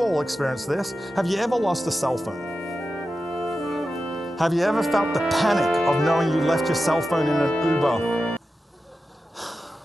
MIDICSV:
0, 0, Header, 1, 6, 480
1, 0, Start_track
1, 0, Key_signature, -1, "major"
1, 0, Tempo, 534283
1, 1318, Time_signature, 6, 3, 24, 8
1, 4657, Tempo, 548446
1, 7444, End_track
2, 0, Start_track
2, 0, Title_t, "Flugelhorn"
2, 0, Program_c, 0, 56
2, 0, Note_on_c, 0, 72, 58
2, 338, Note_on_c, 0, 69, 58
2, 352, Note_off_c, 0, 72, 0
2, 586, Note_on_c, 0, 67, 55
2, 599, Note_off_c, 0, 69, 0
2, 1312, Note_off_c, 0, 67, 0
2, 1318, Note_on_c, 0, 72, 69
2, 1787, Note_off_c, 0, 72, 0
2, 1800, Note_on_c, 0, 76, 72
2, 1907, Note_off_c, 0, 76, 0
2, 2044, Note_on_c, 0, 77, 72
2, 2515, Note_on_c, 0, 79, 92
2, 2528, Note_off_c, 0, 77, 0
2, 2762, Note_on_c, 0, 77, 81
2, 2775, Note_off_c, 0, 79, 0
2, 3232, Note_on_c, 0, 74, 88
2, 3246, Note_off_c, 0, 77, 0
2, 3477, Note_on_c, 0, 72, 84
2, 3491, Note_off_c, 0, 74, 0
2, 3943, Note_off_c, 0, 72, 0
2, 4175, Note_on_c, 0, 74, 98
2, 4659, Note_on_c, 0, 76, 97
2, 4672, Note_off_c, 0, 74, 0
2, 4896, Note_on_c, 0, 77, 110
2, 4909, Note_off_c, 0, 76, 0
2, 5362, Note_off_c, 0, 77, 0
2, 5368, Note_on_c, 0, 79, 100
2, 5477, Note_off_c, 0, 79, 0
2, 5606, Note_on_c, 0, 72, 101
2, 6085, Note_on_c, 0, 74, 96
2, 6098, Note_off_c, 0, 72, 0
2, 6330, Note_on_c, 0, 76, 101
2, 6343, Note_off_c, 0, 74, 0
2, 6804, Note_off_c, 0, 76, 0
2, 6811, Note_on_c, 0, 77, 100
2, 6919, Note_off_c, 0, 77, 0
2, 7052, Note_on_c, 0, 70, 90
2, 7444, Note_off_c, 0, 70, 0
2, 7444, End_track
3, 0, Start_track
3, 0, Title_t, "Trumpet"
3, 0, Program_c, 1, 56
3, 0, Note_on_c, 1, 70, 47
3, 571, Note_off_c, 1, 70, 0
3, 591, Note_on_c, 1, 70, 62
3, 1314, Note_on_c, 1, 69, 58
3, 1327, Note_off_c, 1, 70, 0
3, 2027, Note_off_c, 1, 69, 0
3, 2033, Note_on_c, 1, 70, 70
3, 2737, Note_off_c, 1, 70, 0
3, 2751, Note_on_c, 1, 69, 69
3, 3450, Note_off_c, 1, 69, 0
3, 3464, Note_on_c, 1, 69, 83
3, 3927, Note_off_c, 1, 69, 0
3, 4179, Note_on_c, 1, 70, 87
3, 4892, Note_on_c, 1, 69, 99
3, 4905, Note_off_c, 1, 70, 0
3, 5612, Note_off_c, 1, 69, 0
3, 5623, Note_on_c, 1, 70, 86
3, 6330, Note_on_c, 1, 69, 96
3, 6343, Note_off_c, 1, 70, 0
3, 7045, Note_on_c, 1, 74, 89
3, 7058, Note_off_c, 1, 69, 0
3, 7444, Note_off_c, 1, 74, 0
3, 7444, End_track
4, 0, Start_track
4, 0, Title_t, "French horn"
4, 0, Program_c, 2, 60
4, 0, Note_on_c, 2, 69, 61
4, 577, Note_on_c, 2, 67, 59
4, 591, Note_off_c, 2, 69, 0
4, 816, Note_off_c, 2, 67, 0
4, 822, Note_on_c, 2, 65, 61
4, 1073, Note_on_c, 2, 64, 67
4, 1086, Note_off_c, 2, 65, 0
4, 2026, Note_off_c, 2, 64, 0
4, 2031, Note_on_c, 2, 62, 68
4, 2742, Note_on_c, 2, 69, 85
4, 2755, Note_off_c, 2, 62, 0
4, 3459, Note_on_c, 2, 65, 84
4, 3472, Note_off_c, 2, 69, 0
4, 4179, Note_on_c, 2, 70, 101
4, 4193, Note_off_c, 2, 65, 0
4, 4652, Note_off_c, 2, 70, 0
4, 4894, Note_on_c, 2, 69, 101
4, 5579, Note_off_c, 2, 69, 0
4, 5602, Note_on_c, 2, 67, 103
4, 6307, Note_off_c, 2, 67, 0
4, 6321, Note_on_c, 2, 69, 102
4, 7039, Note_on_c, 2, 70, 105
4, 7052, Note_off_c, 2, 69, 0
4, 7444, Note_off_c, 2, 70, 0
4, 7444, End_track
5, 0, Start_track
5, 0, Title_t, "Trombone"
5, 0, Program_c, 3, 57
5, 0, Note_on_c, 3, 60, 70
5, 327, Note_on_c, 3, 57, 74
5, 340, Note_off_c, 3, 60, 0
5, 580, Note_on_c, 3, 55, 66
5, 594, Note_off_c, 3, 57, 0
5, 1303, Note_off_c, 3, 55, 0
5, 1309, Note_on_c, 3, 60, 87
5, 1782, Note_off_c, 3, 60, 0
5, 1788, Note_on_c, 3, 64, 88
5, 2022, Note_on_c, 3, 65, 79
5, 2036, Note_off_c, 3, 64, 0
5, 2497, Note_off_c, 3, 65, 0
5, 2503, Note_on_c, 3, 67, 87
5, 2740, Note_on_c, 3, 65, 101
5, 2754, Note_off_c, 3, 67, 0
5, 3209, Note_on_c, 3, 62, 101
5, 3222, Note_off_c, 3, 65, 0
5, 3459, Note_on_c, 3, 60, 96
5, 3473, Note_off_c, 3, 62, 0
5, 3934, Note_off_c, 3, 60, 0
5, 4174, Note_on_c, 3, 62, 118
5, 4621, Note_off_c, 3, 62, 0
5, 4645, Note_on_c, 3, 64, 125
5, 4895, Note_on_c, 3, 65, 127
5, 4908, Note_off_c, 3, 64, 0
5, 5376, Note_on_c, 3, 67, 123
5, 5389, Note_off_c, 3, 65, 0
5, 5620, Note_on_c, 3, 60, 118
5, 5634, Note_off_c, 3, 67, 0
5, 6079, Note_off_c, 3, 60, 0
5, 6085, Note_on_c, 3, 62, 111
5, 6193, Note_off_c, 3, 62, 0
5, 6336, Note_on_c, 3, 64, 123
5, 6802, Note_on_c, 3, 65, 114
5, 6815, Note_off_c, 3, 64, 0
5, 7053, Note_on_c, 3, 58, 118
5, 7066, Note_off_c, 3, 65, 0
5, 7444, Note_off_c, 3, 58, 0
5, 7444, End_track
6, 0, Start_track
6, 0, Title_t, "Bass trombone"
6, 0, Program_c, 4, 57
6, 0, Note_on_c, 4, 36, 52
6, 1304, Note_off_c, 4, 36, 0
6, 1309, Note_on_c, 4, 41, 65
6, 3897, Note_off_c, 4, 41, 0
6, 4170, Note_on_c, 4, 41, 90
6, 5574, Note_off_c, 4, 41, 0
6, 5607, Note_on_c, 4, 40, 94
6, 6310, Note_off_c, 4, 40, 0
6, 6320, Note_on_c, 4, 41, 88
6, 7028, Note_off_c, 4, 41, 0
6, 7036, Note_on_c, 4, 34, 92
6, 7444, Note_off_c, 4, 34, 0
6, 7444, End_track
0, 0, End_of_file